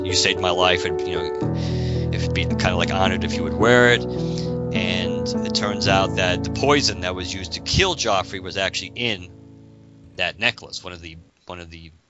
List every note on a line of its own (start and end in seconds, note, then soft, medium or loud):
0.00 1.37 B1 medium
0.00 1.38 F#2 medium
0.00 1.38 B2 medium
0.00 1.43 F#3 medium
0.00 1.38 D4 medium
0.00 0.37 F#4 medium
0.00 0.09 A4 medium
0.09 0.61 A4 medium
0.37 0.87 F#4 medium
0.62 1.14 A4 medium
0.89 1.40 F#4 medium
1.16 1.41 A4 medium
1.42 5.89 E1 medium
1.42 5.86 E2 medium
1.68 3.59 B2 soft
1.95 4.13 E3 medium
2.22 2.75 B3 soft
2.50 3.03 A3 medium
2.77 3.31 B3 medium
3.04 4.73 A3 medium
3.33 4.44 B3 medium
3.60 5.89 B1 medium
3.60 3.87 B2 medium
3.89 5.89 B2 medium
4.16 5.88 E3 medium
4.46 5.03 B3 soft
4.75 5.33 A3 medium
5.04 5.61 B3 medium
5.34 5.92 A3 medium
5.63 5.92 B3 medium
5.85 9.99 A1 medium
5.85 10.02 E2 medium
5.91 10.04 C#3 medium
5.91 10.07 A3 medium
5.96 10.10 E4 soft
5.96 10.13 A4 medium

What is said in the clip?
You saved my life, and you know, if be kind of like honored if you would wear it. And it turns out that the poison that was used to kill Joffrey was actually in that necklace, one of the one of the